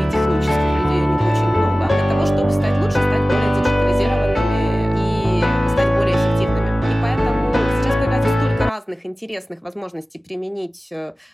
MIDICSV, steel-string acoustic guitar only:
0, 0, Header, 1, 2, 480
1, 0, Start_track
1, 0, Tempo, 705053
1, 1289, Time_signature, 4, 2, 24, 8
1, 5919, End_track
2, 0, Start_track
2, 0, Title_t, "Steel-string acoustic guitar"
2, 0, Program_c, 0, 25
2, 0, Note_on_c, 0, 54, 54
2, 0, Note_on_c, 0, 57, 61
2, 0, Note_on_c, 0, 62, 60
2, 0, Note_on_c, 0, 64, 71
2, 324, Note_off_c, 0, 54, 0
2, 325, Note_off_c, 0, 57, 0
2, 328, Note_on_c, 0, 50, 65
2, 332, Note_on_c, 0, 54, 72
2, 333, Note_off_c, 0, 64, 0
2, 333, Note_on_c, 0, 57, 81
2, 334, Note_off_c, 0, 62, 0
2, 336, Note_on_c, 0, 62, 79
2, 341, Note_on_c, 0, 64, 81
2, 794, Note_off_c, 0, 54, 0
2, 800, Note_off_c, 0, 57, 0
2, 802, Note_on_c, 0, 54, 59
2, 808, Note_on_c, 0, 57, 56
2, 815, Note_off_c, 0, 62, 0
2, 815, Note_off_c, 0, 64, 0
2, 818, Note_on_c, 0, 62, 51
2, 822, Note_on_c, 0, 64, 72
2, 843, Note_off_c, 0, 50, 0
2, 1285, Note_off_c, 0, 54, 0
2, 1289, Note_off_c, 0, 57, 0
2, 1289, Note_on_c, 0, 43, 81
2, 1293, Note_on_c, 0, 50, 73
2, 1295, Note_on_c, 0, 55, 78
2, 1296, Note_off_c, 0, 64, 0
2, 1297, Note_on_c, 0, 59, 69
2, 1298, Note_off_c, 0, 62, 0
2, 1301, Note_on_c, 0, 62, 82
2, 1303, Note_on_c, 0, 67, 79
2, 1761, Note_off_c, 0, 55, 0
2, 1769, Note_off_c, 0, 43, 0
2, 1769, Note_on_c, 0, 55, 63
2, 1770, Note_off_c, 0, 59, 0
2, 1771, Note_off_c, 0, 50, 0
2, 1775, Note_off_c, 0, 62, 0
2, 1776, Note_off_c, 0, 67, 0
2, 1778, Note_on_c, 0, 59, 57
2, 1783, Note_on_c, 0, 62, 55
2, 1789, Note_on_c, 0, 67, 59
2, 1996, Note_off_c, 0, 67, 0
2, 2005, Note_on_c, 0, 67, 43
2, 2006, Note_off_c, 0, 62, 0
2, 2009, Note_off_c, 0, 55, 0
2, 2011, Note_off_c, 0, 59, 0
2, 2015, Note_on_c, 0, 62, 42
2, 2019, Note_on_c, 0, 59, 46
2, 2025, Note_on_c, 0, 55, 33
2, 2245, Note_off_c, 0, 55, 0
2, 2245, Note_on_c, 0, 43, 71
2, 2247, Note_off_c, 0, 67, 0
2, 2249, Note_off_c, 0, 59, 0
2, 2249, Note_off_c, 0, 62, 0
2, 2250, Note_on_c, 0, 50, 73
2, 2253, Note_on_c, 0, 55, 67
2, 2257, Note_on_c, 0, 62, 76
2, 2258, Note_on_c, 0, 59, 81
2, 2261, Note_on_c, 0, 67, 76
2, 2718, Note_off_c, 0, 55, 0
2, 2726, Note_on_c, 0, 55, 60
2, 2727, Note_off_c, 0, 43, 0
2, 2728, Note_off_c, 0, 59, 0
2, 2730, Note_off_c, 0, 50, 0
2, 2733, Note_off_c, 0, 62, 0
2, 2735, Note_off_c, 0, 67, 0
2, 2736, Note_on_c, 0, 59, 56
2, 2743, Note_on_c, 0, 62, 63
2, 2748, Note_on_c, 0, 67, 62
2, 2964, Note_off_c, 0, 67, 0
2, 2967, Note_on_c, 0, 69, 67
2, 2968, Note_off_c, 0, 55, 0
2, 2969, Note_off_c, 0, 62, 0
2, 2972, Note_off_c, 0, 59, 0
2, 2972, Note_on_c, 0, 61, 57
2, 2975, Note_on_c, 0, 57, 57
2, 2981, Note_on_c, 0, 52, 52
2, 2984, Note_on_c, 0, 45, 54
2, 3678, Note_off_c, 0, 52, 0
2, 3680, Note_on_c, 0, 52, 62
2, 3687, Note_off_c, 0, 57, 0
2, 3689, Note_off_c, 0, 61, 0
2, 3690, Note_on_c, 0, 57, 60
2, 3697, Note_off_c, 0, 45, 0
2, 3697, Note_on_c, 0, 61, 63
2, 3700, Note_off_c, 0, 69, 0
2, 3703, Note_on_c, 0, 69, 60
2, 4165, Note_on_c, 0, 45, 75
2, 4167, Note_off_c, 0, 52, 0
2, 4169, Note_off_c, 0, 61, 0
2, 4170, Note_on_c, 0, 52, 76
2, 4171, Note_off_c, 0, 57, 0
2, 4174, Note_on_c, 0, 57, 77
2, 4176, Note_off_c, 0, 69, 0
2, 4177, Note_on_c, 0, 61, 74
2, 4179, Note_on_c, 0, 69, 87
2, 4639, Note_off_c, 0, 52, 0
2, 4641, Note_on_c, 0, 52, 55
2, 4648, Note_off_c, 0, 45, 0
2, 4648, Note_off_c, 0, 57, 0
2, 4650, Note_off_c, 0, 61, 0
2, 4651, Note_on_c, 0, 57, 59
2, 4658, Note_on_c, 0, 61, 59
2, 4662, Note_off_c, 0, 69, 0
2, 4664, Note_on_c, 0, 69, 55
2, 4876, Note_off_c, 0, 69, 0
2, 4884, Note_on_c, 0, 69, 49
2, 4886, Note_off_c, 0, 52, 0
2, 4889, Note_off_c, 0, 61, 0
2, 4891, Note_off_c, 0, 57, 0
2, 4897, Note_on_c, 0, 61, 47
2, 4907, Note_on_c, 0, 57, 39
2, 5127, Note_off_c, 0, 57, 0
2, 5127, Note_off_c, 0, 69, 0
2, 5127, Note_on_c, 0, 45, 82
2, 5130, Note_off_c, 0, 61, 0
2, 5131, Note_on_c, 0, 52, 81
2, 5135, Note_on_c, 0, 57, 85
2, 5138, Note_on_c, 0, 61, 80
2, 5141, Note_on_c, 0, 69, 84
2, 5597, Note_off_c, 0, 52, 0
2, 5600, Note_on_c, 0, 52, 63
2, 5607, Note_off_c, 0, 57, 0
2, 5609, Note_off_c, 0, 45, 0
2, 5609, Note_off_c, 0, 61, 0
2, 5610, Note_on_c, 0, 57, 64
2, 5617, Note_on_c, 0, 61, 64
2, 5618, Note_off_c, 0, 69, 0
2, 5620, Note_on_c, 0, 69, 65
2, 5919, Note_off_c, 0, 52, 0
2, 5919, Note_off_c, 0, 57, 0
2, 5919, Note_off_c, 0, 61, 0
2, 5919, Note_off_c, 0, 69, 0
2, 5919, End_track
0, 0, End_of_file